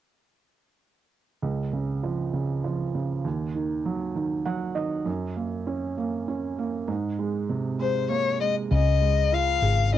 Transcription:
0, 0, Header, 1, 4, 480
1, 0, Start_track
1, 0, Key_signature, -5, "major"
1, 0, Tempo, 607287
1, 1132, Time_signature, 6, 3, 24, 8
1, 7882, End_track
2, 0, Start_track
2, 0, Title_t, "Violin"
2, 0, Program_c, 0, 40
2, 6173, Note_on_c, 0, 72, 66
2, 6394, Note_off_c, 0, 72, 0
2, 6412, Note_on_c, 0, 73, 71
2, 6635, Note_off_c, 0, 73, 0
2, 6646, Note_on_c, 0, 75, 70
2, 6755, Note_off_c, 0, 75, 0
2, 6906, Note_on_c, 0, 75, 80
2, 7384, Note_on_c, 0, 77, 85
2, 7395, Note_off_c, 0, 75, 0
2, 7858, Note_off_c, 0, 77, 0
2, 7882, End_track
3, 0, Start_track
3, 0, Title_t, "Felt piano"
3, 0, Program_c, 1, 0
3, 1125, Note_on_c, 1, 37, 47
3, 1265, Control_c, 1, 64, 127
3, 1366, Note_on_c, 1, 49, 35
3, 1607, Note_on_c, 1, 53, 38
3, 1833, Note_off_c, 1, 49, 0
3, 1845, Note_on_c, 1, 49, 36
3, 2074, Note_off_c, 1, 53, 0
3, 2086, Note_on_c, 1, 53, 42
3, 2317, Note_off_c, 1, 49, 0
3, 2329, Note_on_c, 1, 49, 38
3, 2541, Note_off_c, 1, 37, 0
3, 2557, Note_off_c, 1, 53, 0
3, 2564, Note_on_c, 1, 39, 45
3, 2565, Note_off_c, 1, 49, 0
3, 2585, Control_c, 1, 64, 0
3, 2719, Control_c, 1, 64, 127
3, 2807, Note_on_c, 1, 51, 36
3, 3047, Note_on_c, 1, 54, 42
3, 3271, Note_off_c, 1, 51, 0
3, 3283, Note_on_c, 1, 51, 39
3, 3514, Note_off_c, 1, 54, 0
3, 3522, Note_on_c, 1, 78, 55
3, 3526, Note_on_c, 1, 54, 45
3, 3745, Note_off_c, 1, 51, 0
3, 3749, Note_off_c, 1, 78, 0
3, 3755, Note_on_c, 1, 75, 50
3, 3757, Note_on_c, 1, 51, 41
3, 3972, Note_off_c, 1, 39, 0
3, 3985, Note_off_c, 1, 75, 0
3, 3992, Note_off_c, 1, 54, 0
3, 3995, Note_on_c, 1, 42, 47
3, 3996, Note_off_c, 1, 51, 0
3, 4021, Control_c, 1, 64, 0
3, 4143, Control_c, 1, 64, 127
3, 4238, Note_on_c, 1, 58, 37
3, 4480, Note_on_c, 1, 61, 42
3, 4710, Note_off_c, 1, 58, 0
3, 4721, Note_on_c, 1, 58, 44
3, 4951, Note_off_c, 1, 61, 0
3, 4963, Note_on_c, 1, 61, 45
3, 5193, Note_off_c, 1, 58, 0
3, 5205, Note_on_c, 1, 58, 41
3, 5405, Note_off_c, 1, 42, 0
3, 5428, Note_off_c, 1, 61, 0
3, 5435, Note_on_c, 1, 44, 53
3, 5437, Note_off_c, 1, 58, 0
3, 5455, Control_c, 1, 64, 0
3, 5587, Control_c, 1, 64, 127
3, 5681, Note_on_c, 1, 56, 38
3, 5922, Note_on_c, 1, 48, 43
3, 6148, Note_off_c, 1, 56, 0
3, 6160, Note_on_c, 1, 56, 45
3, 6399, Note_on_c, 1, 58, 45
3, 6631, Note_off_c, 1, 56, 0
3, 6643, Note_on_c, 1, 56, 44
3, 6855, Note_off_c, 1, 44, 0
3, 6861, Note_off_c, 1, 48, 0
3, 6872, Note_off_c, 1, 58, 0
3, 6880, Note_off_c, 1, 56, 0
3, 6883, Note_on_c, 1, 49, 54
3, 6902, Control_c, 1, 64, 0
3, 7049, Control_c, 1, 64, 127
3, 7124, Note_on_c, 1, 56, 39
3, 7368, Note_on_c, 1, 65, 46
3, 7610, Note_on_c, 1, 68, 46
3, 7854, Note_on_c, 1, 61, 48
3, 7882, Note_off_c, 1, 49, 0
3, 7882, Note_off_c, 1, 56, 0
3, 7882, Note_off_c, 1, 61, 0
3, 7882, Note_off_c, 1, 65, 0
3, 7882, Note_off_c, 1, 68, 0
3, 7882, End_track
4, 0, Start_track
4, 0, Title_t, "Fingered electric bass"
4, 0, Program_c, 2, 33
4, 6887, Note_on_c, 2, 37, 89
4, 7580, Note_off_c, 2, 37, 0
4, 7604, Note_on_c, 2, 32, 70
4, 7882, Note_off_c, 2, 32, 0
4, 7882, End_track
0, 0, End_of_file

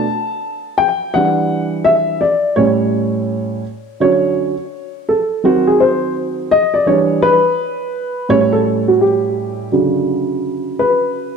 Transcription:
0, 0, Header, 1, 2, 480
1, 0, Start_track
1, 0, Key_signature, 2, "major"
1, 0, Tempo, 714286
1, 774, Time_signature, 4, 2, 24, 8
1, 7639, End_track
2, 0, Start_track
2, 0, Title_t, "Upright piano"
2, 0, Program_c, 0, 0
2, 0, Note_on_c, 0, 81, 108
2, 522, Note_on_c, 0, 79, 91
2, 549, Note_off_c, 0, 81, 0
2, 765, Note_on_c, 0, 78, 95
2, 774, Note_on_c, 0, 52, 52
2, 775, Note_off_c, 0, 79, 0
2, 778, Note_on_c, 0, 55, 47
2, 782, Note_on_c, 0, 62, 53
2, 1240, Note_on_c, 0, 76, 93
2, 1264, Note_off_c, 0, 78, 0
2, 1467, Note_off_c, 0, 52, 0
2, 1469, Note_off_c, 0, 55, 0
2, 1471, Note_off_c, 0, 62, 0
2, 1484, Note_on_c, 0, 74, 76
2, 1494, Note_off_c, 0, 76, 0
2, 1720, Note_on_c, 0, 73, 86
2, 1726, Note_on_c, 0, 45, 61
2, 1730, Note_on_c, 0, 55, 56
2, 1736, Note_off_c, 0, 74, 0
2, 1736, Note_on_c, 0, 61, 67
2, 2420, Note_off_c, 0, 73, 0
2, 2423, Note_off_c, 0, 45, 0
2, 2425, Note_off_c, 0, 55, 0
2, 2428, Note_off_c, 0, 61, 0
2, 2689, Note_on_c, 0, 50, 47
2, 2694, Note_on_c, 0, 54, 47
2, 2697, Note_on_c, 0, 73, 86
2, 2698, Note_on_c, 0, 61, 53
2, 3034, Note_off_c, 0, 50, 0
2, 3037, Note_off_c, 0, 54, 0
2, 3039, Note_off_c, 0, 61, 0
2, 3418, Note_on_c, 0, 69, 76
2, 3437, Note_off_c, 0, 73, 0
2, 3639, Note_off_c, 0, 69, 0
2, 3654, Note_on_c, 0, 51, 52
2, 3658, Note_on_c, 0, 54, 55
2, 3660, Note_on_c, 0, 60, 63
2, 3664, Note_on_c, 0, 66, 85
2, 3813, Note_on_c, 0, 68, 71
2, 3814, Note_off_c, 0, 66, 0
2, 3900, Note_off_c, 0, 68, 0
2, 3900, Note_on_c, 0, 72, 78
2, 4121, Note_off_c, 0, 72, 0
2, 4347, Note_off_c, 0, 51, 0
2, 4349, Note_off_c, 0, 54, 0
2, 4350, Note_off_c, 0, 60, 0
2, 4378, Note_on_c, 0, 75, 94
2, 4528, Note_on_c, 0, 74, 83
2, 4531, Note_off_c, 0, 75, 0
2, 4611, Note_on_c, 0, 52, 49
2, 4616, Note_on_c, 0, 55, 45
2, 4617, Note_on_c, 0, 73, 83
2, 4618, Note_off_c, 0, 74, 0
2, 4620, Note_on_c, 0, 62, 57
2, 4855, Note_on_c, 0, 71, 104
2, 4863, Note_off_c, 0, 73, 0
2, 4955, Note_off_c, 0, 52, 0
2, 4958, Note_off_c, 0, 55, 0
2, 4960, Note_off_c, 0, 62, 0
2, 5571, Note_on_c, 0, 45, 61
2, 5576, Note_on_c, 0, 55, 53
2, 5577, Note_on_c, 0, 73, 105
2, 5579, Note_on_c, 0, 61, 66
2, 5596, Note_off_c, 0, 71, 0
2, 5729, Note_on_c, 0, 69, 87
2, 5731, Note_off_c, 0, 73, 0
2, 5968, Note_on_c, 0, 66, 69
2, 5974, Note_off_c, 0, 69, 0
2, 6056, Note_on_c, 0, 67, 69
2, 6058, Note_off_c, 0, 66, 0
2, 6506, Note_off_c, 0, 45, 0
2, 6508, Note_off_c, 0, 55, 0
2, 6508, Note_off_c, 0, 67, 0
2, 6509, Note_off_c, 0, 61, 0
2, 6532, Note_on_c, 0, 50, 47
2, 6535, Note_on_c, 0, 54, 45
2, 6541, Note_on_c, 0, 49, 57
2, 7253, Note_on_c, 0, 71, 78
2, 7639, Note_off_c, 0, 49, 0
2, 7639, Note_off_c, 0, 50, 0
2, 7639, Note_off_c, 0, 54, 0
2, 7639, Note_off_c, 0, 71, 0
2, 7639, End_track
0, 0, End_of_file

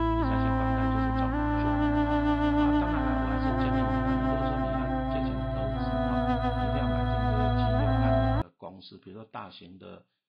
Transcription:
0, 0, Header, 1, 5, 480
1, 0, Start_track
1, 0, Key_signature, 0, "minor"
1, 0, Tempo, 1090909
1, 578, Time_signature, 4, 2, 24, 8
1, 3703, End_track
2, 0, Start_track
2, 0, Title_t, "Ambient pad"
2, 0, Program_c, 0, 92
2, 586, Note_on_c, 0, 76, 80
2, 3703, Note_off_c, 0, 76, 0
2, 3703, End_track
3, 0, Start_track
3, 0, Title_t, "Duduk"
3, 0, Program_c, 1, 69
3, 0, Note_on_c, 1, 64, 96
3, 108, Note_on_c, 1, 60, 94
3, 114, Note_off_c, 1, 64, 0
3, 590, Note_on_c, 1, 62, 104
3, 597, Note_off_c, 1, 60, 0
3, 1301, Note_on_c, 1, 60, 91
3, 1307, Note_off_c, 1, 62, 0
3, 2381, Note_off_c, 1, 60, 0
3, 2512, Note_on_c, 1, 59, 92
3, 2968, Note_off_c, 1, 59, 0
3, 2987, Note_on_c, 1, 59, 89
3, 3431, Note_on_c, 1, 62, 62
3, 3437, Note_off_c, 1, 59, 0
3, 3456, Note_on_c, 1, 60, 91
3, 3463, Note_off_c, 1, 62, 0
3, 3700, Note_off_c, 1, 60, 0
3, 3703, End_track
4, 0, Start_track
4, 0, Title_t, "Bronze metallophone"
4, 0, Program_c, 2, 11
4, 1538, Note_on_c, 2, 48, 73
4, 3703, Note_off_c, 2, 48, 0
4, 3703, End_track
5, 0, Start_track
5, 0, Title_t, "Synth drone"
5, 0, Program_c, 3, 95
5, 0, Note_on_c, 3, 33, 64
5, 0, Note_on_c, 3, 45, 64
5, 561, Note_off_c, 3, 45, 0
5, 566, Note_on_c, 3, 45, 69
5, 567, Note_off_c, 3, 33, 0
5, 572, Note_on_c, 3, 33, 66
5, 3703, Note_off_c, 3, 33, 0
5, 3703, Note_off_c, 3, 45, 0
5, 3703, End_track
0, 0, End_of_file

